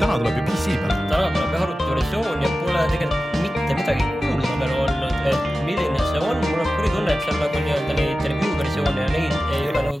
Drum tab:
HH |xxxxxxxxx|xxxxxxxxx|xxxxxxxxx|xxxxxxxxx|
SD |--oo--o--|--o--oo--|--o---o--|--o---o--|
BD |o---oo---|o---oo---|o---oo---|o---oo---|

HH |xxxxxxxxx|
SD |--o---o--|
BD |o---oo---|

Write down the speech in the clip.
täna tuleb ju PC peale. täna tuleb jah arvutiversioon ja pole tegelikult mitte midagi kuulda veel olnud, et milline see on, mul on kuri tunne, et seal nagu nii-öelda neid review versioone ja neid ei ole nagu